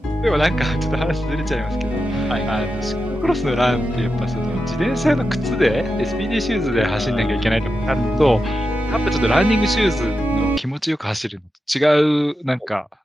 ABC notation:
X:1
M:4/4
L:1/16
Q:1/4=69
K:G#m
V:1 name="Harp"
G g B G d B G2 F c g F f f F f | E e G E B G E2 F c g F f f F f | G g B G d B G2 G B g G d d G d |]
V:2 name="Cello" clef=bass
D,6 G,8 A,2- | A,3 G, E,3 F, G,6 z2 | G,6 B,8 C2 |]
V:3 name="Felt piano" clef=bass
G,, D, B, D A D D, B, F,, C, G, F G F C, G, | E,, B,, G, G G, G B,, G, F,, C, G, F G F C, G, | G,, D, A,, D G D D, A G,, D, A D G D D, A, |]
V:4 name="Sub bass" clef=bass
G,,,8 F,,,8 | E,,,8 F,,,8 | G,,,16 |]